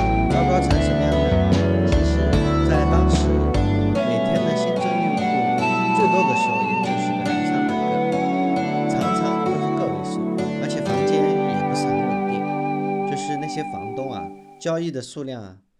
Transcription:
0.00 0.26 A1 loud
0.00 0.67 B2 medium
0.00 0.30 F#3 medium
0.00 0.67 F#3 medium
0.00 0.68 A3 medium
0.00 10.81 B3 medium
0.00 0.67 E4 medium
0.00 0.34 G5 medium
0.30 0.69 C#2 medium
0.30 0.70 D4 medium
0.30 0.72 F#5 medium
0.71 1.28 D2 loud
0.71 3.92 E3 medium
0.71 3.92 F#3 medium
0.71 7.22 A3 medium
0.71 1.11 D4 medium
0.71 3.92 E4 medium
0.71 1.55 E5 medium
0.71 kick loud
0.71 floor tom loud
1.12 1.52 B3 medium
1.31 1.89 F#2 medium
1.31 floor tom medium
1.52 1.93 C#3 medium
1.52 3.15 D5 medium
1.52 snare medium
1.92 2.31 D2 medium
1.92 2.33 D4 medium
1.92 kick medium
2.33 3.50 D2 loud
2.33 2.74 E4 medium
2.33 kick medium
2.33 floor tom soft
2.74 3.55 F#4 medium
2.93 floor tom medium
3.13 snare medium
3.54 3.93 G1 medium
3.54 3.95 D4 medium
3.54 kick medium
3.94 7.22 B2 medium
3.94 7.22 F#3 medium
3.94 7.22 G3 medium
3.94 4.35 C#4 medium
3.94 4.81 E5 medium
4.36 4.76 B3 medium
4.76 5.17 C#4 medium
4.76 5.22 G5 medium
5.17 5.58 D4 medium
5.17 5.62 F#5 medium
5.58 5.99 E4 medium
5.58 6.87 A5 loud
6.00 6.83 F#4 medium
6.83 7.24 D4 medium
6.83 7.29 G5 medium
7.25 10.82 D3 medium
7.25 10.82 F#3 medium
7.25 10.82 A3 medium
7.25 7.68 D4 medium
7.25 10.82 E4 medium
7.25 9.92 F#5 medium
7.69 8.12 B3 medium
8.12 8.56 C#4 medium
8.56 9.00 D4 medium
9.01 9.45 E4 medium
9.46 10.38 F#4 medium
10.38 10.85 D4 medium
10.85 14.24 D3 medium
10.85 14.24 G3 medium
10.85 14.24 B3 medium
10.85 14.24 D4 medium
10.85 14.24 G4 medium
10.85 14.26 G5 medium
10.89 10.93 B3 medium
10.93 14.32 D4 medium
10.93 14.36 G4 medium

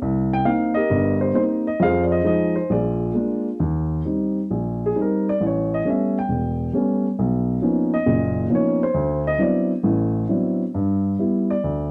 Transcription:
0.02 0.41 C2 medium
0.33 0.46 G5 medium
0.45 0.78 A#3 soft
0.45 0.78 C4 soft
0.45 0.78 D#4 medium
0.45 0.74 F5 medium
0.74 1.62 G4 medium
0.74 1.62 A#4 medium
0.74 1.17 D#5 medium
0.90 1.29 G1 medium
0.90 1.30 G2 medium
1.21 1.34 C5 medium
1.34 1.67 A#3 soft
1.34 1.67 C4 soft
1.34 1.67 D#4 medium
1.34 1.42 C5 medium
1.67 1.81 D#5 medium
1.80 2.19 F2 medium
1.80 2.19 F3 medium
1.80 2.68 G#4 medium
1.80 2.03 F5 medium
1.85 2.54 C5 medium
2.03 2.11 D5 medium
2.12 2.25 D#5 medium
2.24 2.57 F3 medium
2.24 2.57 G#3 soft
2.24 2.57 D#4 medium
2.24 2.55 D#5 medium
2.56 2.71 C5 medium
2.70 3.10 A#1 medium
2.70 3.58 F4 medium
2.70 3.59 G#4 medium
2.70 3.44 D5 medium
3.14 3.48 G#3 soft
3.14 3.48 A#3 soft
3.14 3.48 D4 medium
3.60 4.00 D#2 medium
4.05 4.38 G3 soft
4.05 4.39 C4 soft
4.05 4.39 D#4 soft
4.51 4.90 A#1 medium
4.86 4.98 G#4 medium
4.96 5.28 G3 soft
4.96 5.28 C4 soft
4.96 5.28 D#4 medium
5.02 5.29 A#4 medium
5.29 5.42 D5 medium
5.41 5.79 A1 medium
5.46 5.73 C#5 medium
5.74 5.86 D#5 medium
5.85 6.17 G3 soft
5.85 6.17 A3 soft
5.85 6.17 B3 soft
5.85 6.17 C#4 medium
6.19 6.72 G5 medium
6.29 6.68 E1 medium
6.73 7.05 G3 soft
6.73 7.06 A3 soft
6.73 7.06 B3 soft
6.73 7.06 C#4 medium
7.19 7.57 B1 medium
7.62 7.93 F3 soft
7.62 7.94 A#3 soft
7.62 7.94 B3 soft
7.62 7.94 C#4 soft
7.62 7.94 D#4 medium
7.94 8.47 D#5 medium
8.06 8.45 F#1 medium
8.06 8.45 A#2 medium
8.49 8.82 F3 soft
8.49 8.82 A#3 soft
8.49 8.82 B3 soft
8.49 8.82 C#4 soft
8.49 8.82 D#4 medium
8.55 8.82 C#5 medium
8.83 9.23 C5 medium
8.94 9.33 D2 medium
9.27 9.40 D#5 medium
9.38 9.71 F#3 soft
9.38 9.71 B3 soft
9.38 9.71 C4 soft
9.38 9.71 D4 soft
9.38 9.71 E4 medium
9.38 9.70 D5 medium
9.83 10.23 A1 medium
9.83 10.23 A2 medium
10.29 10.62 F#3 soft
10.29 10.62 B3 soft
10.29 10.62 C4 soft
10.29 10.62 D4 soft
10.29 10.62 E4 medium
10.75 11.14 G2 medium
11.19 11.51 G3 soft
11.19 11.51 B3 soft
11.19 11.52 E4 medium
11.50 11.90 D5 medium
11.64 11.90 D2 medium

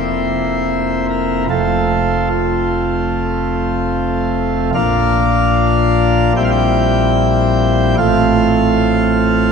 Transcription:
0.00 1.46 F1 medium
0.00 1.46 F2 medium
0.00 1.46 A#3 soft
0.00 1.46 C4 soft
0.00 1.46 E4 soft
0.00 1.06 C5 medium
1.10 1.44 A#4 medium
1.49 4.70 F1 medium
1.49 4.70 F2 medium
1.49 4.70 A3 soft
1.49 4.70 C4 medium
1.49 2.28 F4 soft
1.49 2.28 A4 loud
2.30 4.70 F4 medium
4.74 6.32 A#1 medium
4.74 6.32 A#2 medium
4.74 6.32 A#3 medium
4.74 6.32 D4 medium
4.74 6.32 F4 medium
4.74 6.32 F5 loud
6.36 7.95 A#1 medium
6.36 7.95 A#2 medium
6.36 7.95 G3 soft
6.36 7.95 C4 soft
6.36 7.95 E4 soft
6.36 6.42 G5 loud
6.44 6.49 F5 loud
6.51 7.95 G5 loud
7.98 9.51 A1 medium
7.98 9.51 A2 medium
7.98 9.51 A3 medium
7.98 9.51 C4 medium
7.98 9.51 F4 medium
7.98 9.51 F5 loud

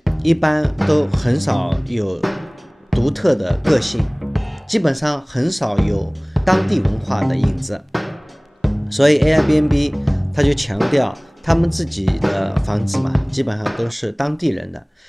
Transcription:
0.07 0.74 D#2 medium
0.07 kick loud
0.07 closed hi-hat medium
0.43 closed hi-hat medium
0.64 kick medium
0.64 closed hi-hat soft
0.78 1.32 G2 loud
0.78 snare loud
0.78 closed hi-hat medium
1.14 kick medium
1.14 closed hi-hat soft
1.36 1.50 G2 medium
1.36 closed hi-hat soft
1.51 1.84 C3 loud
1.51 closed hi-hat medium
1.72 kick medium
1.86 closed hi-hat medium
2.23 snare medium
2.23 closed hi-hat medium
2.58 closed hi-hat medium
2.93 3.60 G#2 medium
2.93 kick loud
2.93 closed hi-hat medium
3.29 closed hi-hat medium
3.50 kick medium
3.64 4.18 C#2 medium
3.64 snare loud
3.64 closed hi-hat medium
3.99 kick medium
3.99 closed hi-hat medium
4.22 4.35 C#2 medium
4.35 kick loud
4.35 crash medium
5.78 6.46 D#2 loud
5.78 kick loud
5.78 closed hi-hat medium
6.15 closed hi-hat medium
6.36 kick medium
6.50 7.04 G2 medium
6.50 snare loud
6.50 closed hi-hat medium
6.85 kick loud
6.85 closed hi-hat medium
7.08 7.21 G2 medium
7.08 closed hi-hat soft
7.22 7.55 C3 loud
7.22 closed hi-hat medium
7.44 kick medium
7.57 closed hi-hat medium
7.94 snare loud
7.94 closed hi-hat medium
8.29 closed hi-hat medium
8.64 9.32 G#2 loud
8.64 kick loud
8.64 closed hi-hat medium
9.01 closed hi-hat medium
9.22 kick medium
9.35 9.90 C#2 loud
9.35 snare loud
9.35 closed hi-hat medium
9.71 kick medium
9.71 closed hi-hat medium
9.93 10.07 C#2 medium
9.93 closed hi-hat soft
10.07 10.41 F#2 loud
10.07 kick medium
10.07 closed hi-hat medium
10.43 kick loud
10.43 closed hi-hat medium
10.63 closed hi-hat soft
10.80 snare medium
10.80 closed hi-hat medium
11.14 closed hi-hat medium
11.36 closed hi-hat soft
11.50 12.18 D#2 loud
11.50 kick loud
11.50 closed hi-hat medium
11.86 closed hi-hat medium
12.08 kick medium
12.21 12.75 G2 loud
12.21 snare loud
12.21 closed hi-hat medium
12.57 kick medium
12.57 closed hi-hat medium
12.79 12.93 G2 medium
12.79 closed hi-hat soft
12.93 13.27 C3 loud
12.93 closed hi-hat medium
13.15 kick loud
13.29 closed hi-hat medium
13.66 snare loud
13.66 closed hi-hat medium

